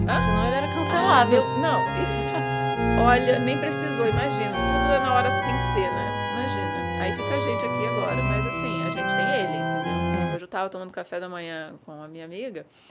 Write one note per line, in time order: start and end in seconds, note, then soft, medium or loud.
0.08 0.46 F1 medium
0.08 0.46 F2 medium
0.08 0.96 C5 medium
0.08 0.96 G#5 medium
0.08 0.96 C6 loud
0.53 0.91 G2 medium
0.98 1.36 G#2 medium
0.98 1.84 A#4 medium
0.98 1.84 A#5 loud
1.42 1.80 C3 medium
1.85 2.24 C#2 medium
1.85 2.24 C#3 medium
1.85 2.73 G#4 medium
1.85 2.73 F5 medium
1.85 2.73 G#5 loud
2.31 2.69 C3 medium
2.76 3.14 A#1 medium
2.76 3.14 A#2 medium
2.76 4.49 G#4 medium
2.76 4.49 F5 medium
2.76 4.49 G#5 loud
3.21 3.58 C3 medium
3.64 4.02 C#3 medium
4.09 4.46 C3 medium
4.53 4.91 A#1 medium
4.53 4.91 A#2 medium
4.53 5.39 G4 medium
4.53 5.39 C#5 medium
4.53 5.39 G5 loud
4.98 5.36 G2 medium
5.42 5.80 B1 medium
5.42 5.80 B2 medium
5.42 7.13 B4 medium
5.42 7.13 G#5 medium
5.42 7.13 B5 loud
5.86 6.23 G#2 medium
6.29 6.67 G2 medium
6.74 7.11 F2 medium
7.17 7.55 G#2 medium
7.17 8.04 D5 medium
7.17 8.04 B5 medium
7.17 8.04 D6 loud
7.63 8.00 B2 medium
8.08 8.45 C2 medium
8.08 8.45 C3 medium
8.08 8.93 E5 medium
8.08 8.93 C6 loud
8.08 8.92 E6 loud
8.52 8.89 E3 medium
8.95 9.32 G3 medium
8.95 9.81 C5 medium
8.95 9.81 G5 loud
8.95 9.81 C6 loud
9.39 9.77 E3 medium
9.84 10.22 F2 medium
9.84 10.22 F3 medium
9.84 10.38 C5 loud
9.84 10.38 G#5 medium
9.84 10.38 C6 loud
10.29 10.38 G#3 medium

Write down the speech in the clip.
Hã? Senão ele era Ah, cancelado. meu- não, ele. Olha, nem precisou, imagina. Tudo é na hora que tem que ser, né? Imagina. Aí fica a gente aqui agora. Mas assim, a gente tem ele, entendeu? É. Hoje eu estava tomando café da manhã com a minha amiga